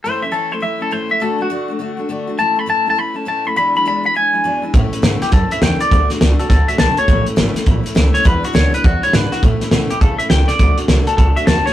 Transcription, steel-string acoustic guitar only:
X:1
M:4/4
L:1/8
Q:"Swing" 1/4=205
K:A
V:1 name="Steel-string acoustic guitar"
[A,,E,A,CE] [A,CE] [A,,E,A,CE] [A,CE] [E,A,CE] [A,CE] [A,,E,A,CE] [A,CE] | [D,A,DF] [A,DF] [D,A,DF] [A,DF] [D,A,DF] [A,DF] [D,A,DF] [A,DF] | [A,,E,A,CE] [A,CE] [A,,E,A,CE] [A,CE] [E,A,E] [A,CE] [A,,E,A,CE] [A,CE] | [E,,B,,E,G,DE] [E,G,DE] [E,,B,,E,G,DE] [E,G,DE] [E,G,DE] [E,G,DE] [E,,B,,E,G,DE] [E,G,DE] |
[A,,E,A,CE] [A,CE] [A,,E,A,CE] [A,CE] [E,A,CE] [A,CE] [A,,E,A,CE] [CE] | [D,A,DF] [A,DF] [D,A,DF] [A,DF] [D,A,DF] [A,DF] [D,A,DF] [A,DF] | [A,,E,A,CE] [A,CE] [A,,E,A,CE] [A,CE] [E,A,CE] [A,CE] [A,,E,A,CE] [A,CE] | [E,,B,,E,G,DE] [E,G,DE] [E,,B,,E,G,DE] [E,G,DE] [E,G,DE] [E,G,DE] [E,,B,,E,G,DE] [E,G,DE] |
[A,,E,A,CE] [A,CE] [A,,E,A,CE] [A,CE] [E,A,CE] [A,CE] [A,,E,A,CE] [A,CE] | [D,A,DF] [A,DF] [D,A,DF] [A,DF] [D,A,DF] [A,DF] [D,A,DF] [A,DF] |]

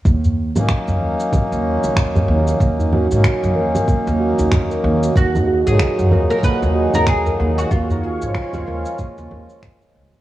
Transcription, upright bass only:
X:1
M:4/4
L:1/16
Q:"Swing 16ths" 1/4=94
K:Ebm
V:1 name="Upright bass" clef=bass
E,,3 A,, z G,, E,, z2 E,,2 E,,3 E,,2 | E,,3 A,, z G,, E,, z2 E,,2 E,,3 E,,2 | E,,3 A,, z G,, E,, z2 E,,2 E,,3 E,,2 | E,,3 A,, z E,, E,, z2 E,, E,, z3 D,, z |]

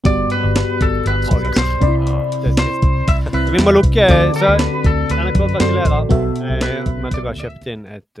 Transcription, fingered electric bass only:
X:1
M:4/4
L:1/16
Q:"Swing 16ths" 1/4=119
K:G
V:1 name="Fingered electric bass" clef=bass
G,,,2 z G,,,2 z G,,,2 G,,,2 B,,,2 B,,,2 C,,2- | C,,2 z C,,2 z C,,2 C,,2 C,,2 E,,2 C,,2 | D,,2 z D,,2 z D,,2 D,,2 F,,2 F,,2 A,,,2 | B,,,2 z B,,,2 z B,,,2 B,,,2 D,,2 D,,2 A,,,2 |]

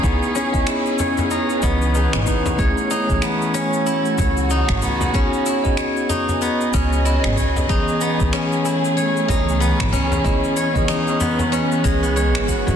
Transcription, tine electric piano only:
X:1
M:4/4
L:1/16
Q:"Swing 16ths" 1/4=94
K:C#m
V:1 name="Tine electric piano"
[B,DEG]3 [B,EGd]6- [B,EGd] [E,B,Bd]4 [B,DEB]2 | [A,CEG]3 [E,A,CG]12- [E,A,CG] | [B,DFG]3 [B,FGd]12- [B,FGd] | [E,B,CG]3 [E,B,CG]12- [E,B,CG] |
[B,EGd]3 [E,B,Gd]12- [E,B,Gd] |]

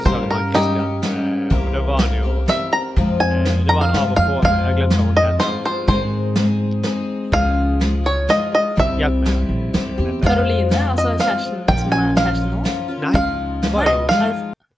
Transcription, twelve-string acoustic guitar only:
X:1
M:3/4
L:1/8
Q:1/4=124
K:Fm
V:1 name="Twelve-string acoustic guitar"
[G,B,DG]2 [G,B,DG] [B,DG] [G,B,DG]2 | [C,=E,B,CG]2 [E,B,CG] [B,CG] [E,B,CG] [B,CG] | [F,,C,F,A,CF]2 [F,A,CF] [F,A,CF] [F,A,CF] [F,A,CF] | [F,,C,F,A,CF]2 [F,A,CF] [F,A,CF] [F,A,CF] [F,A,CF] |
[A,,E,A,CEA]2 [A,CEA]2 [A,CEA]2 | [D,F,A,FA]2 [F,A,FA] [A,FA] [F,A,FA] [A,FA] | [C,G,C=EG]2 [G,CEG]2 [G,CEG] [CEG] | [F,,C,F,A,CF]2 [F,A,CF]2 [F,A,CF] [F,A,CF] |
[B,,F,B,DF]2 [F,B,DF] [B,DF] [F,B,DF] [B,DF] | [D,F,A,EF]2 [F,A,EF] [A,EF] [F,A,EF]2 |]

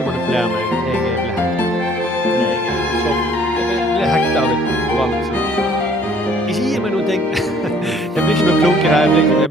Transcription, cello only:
X:1
M:6/8
L:1/16
Q:3/8=90
K:F
V:1 name="Cello"
F6 G6 | A6 F6- | [K:Eb] F6 F6 | G6 F6 |
G6 A6 | G8- G z3 | E4 G2 F2 E2 C2 |]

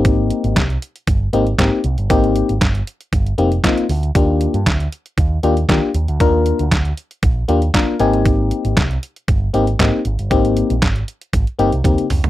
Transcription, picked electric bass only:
X:1
M:4/4
L:1/16
Q:1/4=117
K:Ablyd
V:1 name="Picked electric bass" clef=bass
A,,,3 A,,, C,,2 z2 G,,,2 A,,,2 A,, z C,, G,,, | A,,,3 A,,, G,,,2 z2 G,,,2 F,,,2 z2 D,,2 | E,,3 G,, D,,2 z2 E,,2 E,,2 E, z E,, D,, | E,,3 D,, D,,2 z2 B,,,2 E,,2 z2 A,,,2- |
A,,,3 A,,, C,,2 z2 G,,,2 A,,,2 A,, z A,,, G,,, | A,,,3 B,,, A,,,2 z2 A,,, z G,,, C,, E,, z _D,, =D,, |]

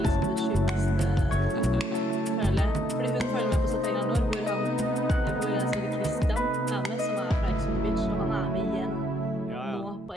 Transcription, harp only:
X:1
M:4/4
L:1/16
Q:"Swing 16ths" 1/4=95
K:F#m
V:1 name="Harp"
a2 z2 f2 z2 c z3 A2 z2 | ^D2 z2 =c2 z2 D z3 ^d2 z2 | f2 z2 ^d2 z2 B z3 d2 E2- | E2 z12 z2 |]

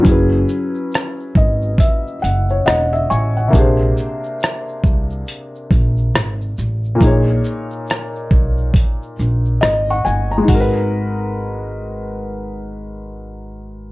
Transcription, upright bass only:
X:1
M:4/4
L:1/8
Q:"Swing 16ths" 1/4=69
K:D#phr
V:1 name="Upright bass" clef=bass
F,,, z2 G,,, z F,,, E,,, =A,,, | A,,, z2 ^B,,, z A,,, G,,, =A,,, | A,,, z2 B,,, z A,,, G,,, =G,,, | G,,,8 |]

